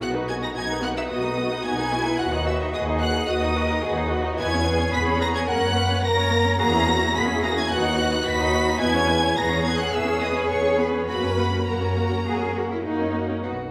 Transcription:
0.02 double bass section B1, viola section B3 F#4, cello section F#4, violin section F#5 F#6
0.16 viola section D#4 B4
0.29 viola section B3 F#4, violin section G#5 G#6
0.43 viola section D#4 B4, violin section A#5 A#6
0.56 double bass section B1, viola section B3 F#4, cello section D#4, violin section G#5 G#6
0.70 viola section D#4 B4
0.83 viola section B3 F#4, violin section F#5 F#6
0.97 viola section D#4 B4, violin section E5 E6
1.09 double bass section B1, viola section B3 F#4, cello section F#4, violin section D#5 D#6
1.25 viola section D#4 B4
1.38 viola section B3 F#4
1.52 viola section D#4 B4
1.64 double bass section B1, viola section B3 F#4, cello section D#4, violin section G#5 G#6
1.79 viola section D#4 B4
1.93 viola section B3 F#4, cello section E4
2.06 viola section D#4 B4
2.19 double bass section D#2, viola section F#4 B4, cello section F#4, violin section F#5 F#6
2.34 viola section D#4 D#5
2.47 viola section F#4 B4, violin section E5 E6
2.61 viola section D#4 D#5
2.73 double bass section D#2, viola section F#4 B4, cello section G#4, violin section D#5 D#6
2.89 viola section D#4 D#5
3.01 viola section F#4 B4, violin section F#5 F#6
3.17 viola section D#4 D#5
3.29 double bass section D#2, cello section F#4, viola section F#4 B4, violin section D#5 D#6
3.44 viola section D#4 D#5
3.57 viola section F#4 B4, cello section A#4
3.71 viola section D#4 D#5
3.84 double bass section D#2, viola section F#4 B4, cello section G#4
3.98 viola section D#4 D#5
4.11 viola section F#4 B4, cello section F#4
4.25 viola section D#4 D#5
4.38 double bass section E2, viola section B3 B4, cello section E4, violin section G#5 G#6
4.53 viola section C#4 C#5
4.66 viola section B3 B4, cello section G#4
4.80 viola section C#4 C#5
4.93 double bass section E2, viola section B3 B4, violin section B5 B6
5.07 viola section C#4 C#5
5.20 viola section B3 B4, violin section A#5 A#6
5.34 viola section C#4 C#5, violin section G#5 G#6
5.48 double bass section F#2, viola section A#3 A#4, cello section A#4, violin section F#5 F#6
5.62 viola section C#4 C#5
5.76 viola section A#3 A#4, cello section B4
5.90 viola section C#4 C#5
6.03 double bass section F#2, viola section A#3 A#4, cello section A#4, violin section A#5 A#6
6.18 viola section C#4 C#5
6.32 viola section A#3 A#4
6.45 viola section C#4 C#5
6.59 double bass section E2, viola section A#3 F#4, cello section G#4, violin section A#5 A#6
6.74 viola section C#4 E4
6.88 viola section A#3 F#4, cello section F#4
7.01 viola section C#4 E4
7.16 double bass section E2, viola section A#3 F#4, cello section G#4, violin section B5 B6
7.29 viola section C#4 E4
7.43 viola section A#3 F#4, violin section A#5 A#6
7.57 viola section C#4 E4, violin section G#5 G#6
7.70 double bass section D#2, viola section F#4 B4, cello section F#4, violin section F#5 F#6
7.84 viola section D#4 D#5
7.98 viola section F#4 B4
8.12 viola section D#4 D#5
8.25 double bass section D#2, viola section F#4 B4, cello section F#4, violin section B5 B6
8.40 viola section D#4 D#5
8.54 viola section F#4 B4
8.68 viola section D#4 D#5
8.81 double bass section E2, viola section B3 B4, cello section E4, violin section G#5 G#6
8.96 viola section C#4 C#5
9.10 viola section B3 B4
9.24 viola section C#4 C#5
9.37 double bass section E2, viola section B3 B4, cello section G#4, violin section A#5 A#6
9.52 viola section C#4 C#5
9.65 viola section B3 B4, violin section G#5 G#6
9.79 viola section C#4 C#5, violin section F#5 F#6
9.94 double bass section E2, viola section B3 B4, violin section E5 E6
10.07 viola section C#4 C#5
10.21 viola section B3 B4, violin section D#5 D#6
10.35 viola section C#4 C#5, violin section B4 B5
10.50 double bass section E2, viola section B3 B4, violin section C#5 C#6
10.64 viola section C#4 C#5
10.79 viola section B3 B4, violin section B4 B5
10.95 viola section C#4 C#5
11.09 double bass section F#2, viola section A#3 F#4, cello section F#4, violin section B4 B5
11.24 viola section C#4 A#4
11.39 viola section A#3 F#4
11.53 viola section C#4 A#4
11.68 double bass section F#2, viola section A#3 F#4, cello section F#4, violin section A#4 A#5
11.83 viola section C#4 A#4
11.97 viola section A#3 F#4
12.12 viola section C#4 A#4
12.26 double bass section F#2, viola section A#3 F#4, cello section G#4
12.41 viola section C#4 A#4
12.55 viola section A#3 F#4, cello section F#4
12.70 viola section C#4 A#4, cello section E4
12.84 double bass section F#2, viola section A#3 F#4, cello section D#4
12.99 viola section C#4 A#4
13.14 viola section A#3 F#4
13.29 viola section C#4 A#4
13.43 double bass section B1, cello section B2, viola section D#4 B4, violin section F#4 F#5

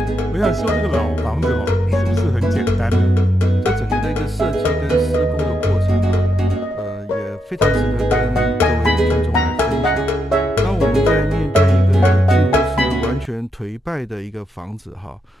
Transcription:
Already playing: picked electric bass G#1, steel pan G#5
0.07 nylon-string guitar B3 D#4 G#4
0.18 cowbell
0.43 nylon-string guitar B3 D#4 G#4, steel pan E5
0.57 nylon-string guitar B3 D#4 G#4
0.68 picked electric bass D#2, steel pan D#5, cowbell
0.93 picked electric bass D#2, nylon-string guitar B3 D#4 G#4, steel pan C#5, cowbell
1.18 cowbell
1.42 nylon-string guitar B3 D#4 F#4, steel pan B4, cowbell
1.67 picked electric bass F#1, steel pan A#4, cowbell
1.92 nylon-string guitar A#3 C#4 F#4, steel pan C#5
2.05 nylon-string guitar A#3 C#4 F#4
2.17 cowbell
2.41 nylon-string guitar A#3 C#4 E4, steel pan B4
2.54 nylon-string guitar A#3 C#4 F#4
2.67 picked electric bass F#1, cowbell
2.91 picked electric bass F#2, nylon-string guitar B3 D#4 F#4, cowbell
3.17 cowbell
3.41 nylon-string guitar B3 D#4 F#4, cowbell
3.66 picked electric bass G#1, steel pan F#5, cowbell
3.90 nylon-string guitar B3 D#4 G#4, steel pan G#5
4.03 nylon-string guitar B3 D#4 B4
4.16 cowbell
4.39 nylon-string guitar B3 D#4 G#4, steel pan E5
4.53 nylon-string guitar B3 D#4 G#4
4.65 picked electric bass D#2, steel pan D#5, cowbell
4.89 picked electric bass D#2, nylon-string guitar B3 D#4 B4, cowbell
5.14 steel pan D#5, cowbell
5.23 steel pan D#5
5.29 steel pan D#5
5.37 nylon-string guitar B3 D#4 G#4, steel pan D#5, cowbell
5.45 steel pan D#5
5.53 steel pan D#5
5.61 picked electric bass F#1, steel pan D#5, cowbell
5.67 steel pan D#5
5.75 steel pan D#5
5.82 steel pan D#5
5.88 nylon-string guitar A#3 C#4 F#4, steel pan D#5
5.96 steel pan D#5
6.02 nylon-string guitar A#3 C#4 F#4, steel pan D#5
6.10 steel pan D#5, cowbell
6.19 steel pan D#5
6.25 steel pan D#5
6.33 steel pan D#5
6.38 nylon-string guitar A#3 C#4 F#4, steel pan D#5
6.48 nylon-string guitar A#3 C#4 F#4, steel pan D#5
6.57 steel pan D#5
6.62 steel pan D#5
6.71 steel pan D#5
6.78 steel pan D#5
6.87 steel pan D#5
7.09 steel pan A#4 C#5
7.61 picked electric bass G#1, steel pan B4 D#5, cowbell
7.74 nylon-string guitar B3 D#4 G#4
7.99 nylon-string guitar B3 D#4 G#4
8.11 steel pan D#5 F#5, cowbell
8.36 nylon-string guitar B3 D#4 F#4, steel pan D#5 F#5
8.60 picked electric bass D#2, steel pan D#5 G#5, cowbell
8.85 nylon-string guitar B3 D#4 G#4, steel pan G#5 B5
8.97 nylon-string guitar B3 D#4 G#4
9.10 cowbell
9.34 nylon-string guitar B3 D#4 F#4, steel pan F#5 A#5
9.59 picked electric bass C#2, steel pan E5 G#5, cowbell
9.70 nylon-string guitar C#4 E4 G#4
9.84 steel pan D#5 F#5
9.96 nylon-string guitar C#4 E4 G#4
10.08 cowbell
10.31 nylon-string guitar C#4 E4 G#4, steel pan C#5 E5
10.57 picked electric bass G#1, cowbell
10.80 nylon-string guitar C#4 E4 G#4, steel pan A#4 C#5
10.94 nylon-string guitar C#4 E4 G#4
11.06 steel pan B4 D#5, cowbell
11.31 nylon-string guitar C#4 E4 G#4
11.55 picked electric bass F#2, steel pan C#5 E5, cowbell
11.68 nylon-string guitar B3 C#4 F#4
11.93 nylon-string guitar B3 C#4 G#4
12.03 steel pan C#5 F#5, cowbell
12.28 nylon-string guitar B3 C#4 F#4, steel pan D#5 F#5
12.53 picked electric bass C#2, steel pan E5 G#5, cowbell
12.78 nylon-string guitar B3 C#4 F#4, steel pan G#5 B5
12.90 nylon-string guitar B3 C#4 F#4
13.03 cowbell

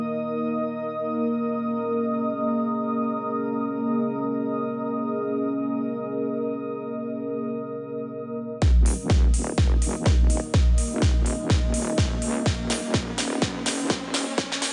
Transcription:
Already playing: ambient pad A#3 D#4 A#4 D#5 D#6
0.94 ambient pad C#4 G#4
8.62 wobble bass D#1, ambient pad A#3 D#4 D#5, kick, snare, riser
8.76 wobble bass D#1
8.86 open hi-hat
9.10 wobble bass E1, kick, snare
9.34 wobble bass D#1, open hi-hat
9.58 wobble bass F#1, kick, snare
9.82 open hi-hat
9.96 wobble bass D#2
10.06 kick, snare
10.20 wobble bass D#1
10.30 open hi-hat
10.54 kick, snare
10.78 open hi-hat
10.92 wobble bass F#1
11.02 kick, snare
11.16 wobble bass D#1
11.26 open hi-hat
11.40 wobble bass D#1
11.50 kick, snare
11.74 wobble bass D#1, open hi-hat
11.98 kick, snare
12.22 wobble bass C#2, open hi-hat
12.46 wobble bass D#1, ambient pad C#4, kick, snare
12.60 wobble bass D#1
12.70 snare, open hi-hat
12.94 wobble bass E1, kick, snare
13.18 wobble bass D#1, snare, open hi-hat
13.42 wobble bass F#1, kick, snare
13.66 snare, open hi-hat
13.80 wobble bass D#2
13.90 kick, snare
14.04 wobble bass D#1
14.14 snare, open hi-hat
14.38 kick, snare
14.52 snare
14.62 snare, open hi-hat

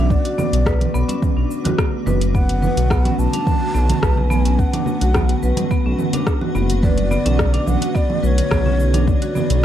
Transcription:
Already playing: analog synth bass B1, ambient pad D3 A3 F#4 B4 D6, marimba D4, ney E5
0.10 ney D5, kick, shaker
0.25 marimba F#4, closed hi-hat, high conga
0.38 marimba B3, low conga, shaker
0.53 analog synth bass B1, closed hi-hat, high conga, shaker
0.66 marimba B4, kick, cross-stick, muted conga, shaker
0.81 closed hi-hat, low conga
0.94 analog synth bass B1, marimba B3, shaker
1.09 marimba C#4, closed hi-hat, muted conga, high conga, shaker
1.22 kick, low conga, shaker
1.37 analog synth bass B1, marimba D4
1.51 shaker
1.65 marimba F#4, closed hi-hat, high conga, low conga, shaker
1.78 marimba B3, kick, cross-stick, shaker
2.06 analog synth bass F#1, marimba B4, low conga, shaker
2.21 closed hi-hat, shaker
2.34 marimba B3, ambient pad F#5, ney F#5, kick, shaker
2.49 closed hi-hat, muted conga, high conga
2.62 marimba B4, low conga, shaker
2.76 analog synth bass B1, closed hi-hat, high conga, shaker
2.90 marimba B3, kick, cross-stick, muted conga, shaker
3.05 marimba C#4, closed hi-hat, low conga
3.19 analog synth bass B1, ney A5, shaker
3.33 marimba D4, closed hi-hat, muted conga, high conga, shaker
3.47 kick, low conga, shaker
3.61 marimba F#4
3.75 analog synth bass B1, marimba B3, muted conga, shaker
3.90 closed hi-hat, low conga, shaker
4.02 analog synth bass B1, marimba B4, kick, cross-stick, shaker
4.17 high conga, low conga
4.30 marimba B3, ney G#5, low conga, shaker
4.45 marimba C#4, closed hi-hat, shaker
4.59 ney F#5, kick, shaker
4.73 marimba D4, closed hi-hat, high conga, low conga
4.86 low conga, shaker
5.01 analog synth bass B1, marimba F#4, closed hi-hat, high conga, shaker
5.14 marimba B3, kick, cross-stick, muted conga, low conga, shaker
5.29 closed hi-hat
5.43 analog synth bass B1, marimba B4, shaker
5.57 closed hi-hat, muted conga, high conga, low conga, shaker
5.71 marimba B3, kick, shaker
5.86 analog synth bass B1, marimba C#4
5.99 low conga, shaker
6.13 marimba D4, closed hi-hat, high conga, low conga, shaker
6.27 kick, cross-stick, shaker
6.41 marimba F#4, low conga
6.55 analog synth bass F#1, marimba B3, low conga, shaker
6.70 closed hi-hat, shaker
6.83 marimba B4, ney D5, kick, low conga, shaker
6.97 closed hi-hat, muted conga, high conga
7.11 marimba B3, low conga, shaker
7.25 analog synth bass B1, marimba C#4, closed hi-hat, high conga, low conga, shaker
7.39 kick, cross-stick, muted conga, shaker
7.54 marimba D4, closed hi-hat
7.67 analog synth bass B1, ney F#5, low conga, shaker
7.81 marimba F#4, closed hi-hat, muted conga, high conga, shaker
7.95 marimba B3, ney D5, kick, shaker
8.10 low conga
8.23 analog synth bass B1, marimba B4, ney D5, muted conga, shaker
8.27 ney C#5
8.38 closed hi-hat, shaker
8.51 analog synth bass B1, marimba B3, kick, cross-stick, low conga, shaker
8.66 marimba C#4, high conga, low conga
8.80 shaker
8.94 marimba D4, closed hi-hat, low conga, shaker
9.07 ney D5, kick, shaker
9.22 marimba F#4, closed hi-hat, muted conga, high conga, shaker
9.35 marimba B3, low conga, shaker
9.50 analog synth bass B1, closed hi-hat, high conga, shaker

